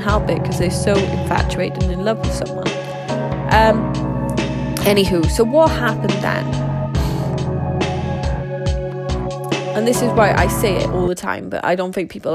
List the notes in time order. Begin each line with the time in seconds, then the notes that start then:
Already playing: F#4 C#5 G#5
0.08 E1 C#3 F#3 G#3 E4, kick, closed hi-hat
0.51 closed hi-hat
0.95 snare, closed hi-hat
1.37 E1, kick, closed hi-hat
1.80 kick, closed hi-hat
2.23 B1, kick, closed hi-hat
2.46 closed hi-hat
2.66 snare, closed hi-hat
3.08 C#3 A3 B3 D#4 A5, closed hi-hat
3.31 B1
3.50 B1 C#3 A3 B3 D#4, kick, closed hi-hat
3.94 closed hi-hat
4.37 snare, closed hi-hat
4.80 B1 D#5, snare, closed hi-hat
5.23 kick, closed hi-hat
5.66 C#3 A3 B3 D#4, kick, closed hi-hat
5.88 closed hi-hat
6.09 snare, closed hi-hat
6.52 F#1, closed hi-hat
6.94 E1 C#3 F#3 G#3 E4 F#4 C#5 G#5, kick, closed hi-hat
7.38 closed hi-hat
7.81 snare, closed hi-hat
8.23 E1, kick, closed hi-hat
8.66 kick, closed hi-hat
9.09 B1, kick, closed hi-hat
9.30 closed hi-hat
9.51 snare, closed hi-hat
9.94 C#3 F#3 G#3 E4, closed hi-hat
10.17 B1
10.36 A1 C3 A3 B3 E4 A4 B5, kick, closed hi-hat
10.80 closed hi-hat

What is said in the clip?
help it because they're so infatuated and in love with someone. Um anywho so what happened then? And this is why I say it all the time but I don't think people